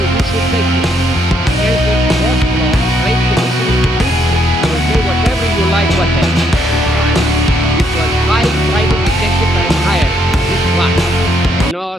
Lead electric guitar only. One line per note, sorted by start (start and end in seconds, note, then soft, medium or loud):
0.00 1.11 C4 medium
0.00 1.10 C5 medium
1.46 2.69 D#4 medium
1.46 2.77 D#5 medium
2.72 3.95 F#4 medium
2.72 3.97 F#5 loud
4.01 4.30 G#4 medium
4.01 4.32 G#5 loud
4.33 4.62 G#4 medium
4.33 4.66 G#5 loud
4.66 5.24 F#4 medium
4.66 5.25 F#5 medium
5.29 6.19 E4 medium
5.29 6.20 E5 medium
6.54 7.77 D4 medium
6.54 7.76 D5 medium
7.78 9.03 F#4 medium
7.78 9.10 F#5 loud
9.05 9.67 A4 medium
9.05 9.67 A5 loud
9.68 11.24 A4 medium
9.68 11.23 A5 medium
11.63 11.71 C#4 medium
11.63 11.71 C#5 loud